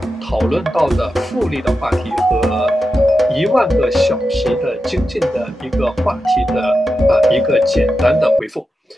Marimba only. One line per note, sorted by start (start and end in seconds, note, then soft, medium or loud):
2.11 2.18 G#5 medium
2.20 2.49 F#5 loud
2.50 2.57 F#5 medium
2.59 2.93 D#5 medium
2.97 3.09 C#5 medium
3.08 3.43 D#5 medium
3.47 3.63 C#5 medium
3.64 3.70 C#5 soft
3.71 3.96 B4 medium
3.94 4.21 C#5 medium
4.21 4.32 B4 medium
4.45 4.81 B4 medium
6.25 6.64 F#5 medium
6.63 6.97 D#5 medium
7.01 7.13 C#5 medium
7.13 7.47 D#5 medium
7.51 7.74 C#5 medium
7.76 7.87 B4 medium
8.02 8.19 D#5 medium
8.20 8.26 D#5 medium
8.26 8.34 C#5 medium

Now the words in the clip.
讨论到的复利的话题和一万个小时的精进的一个话题的啊一个简单的回复。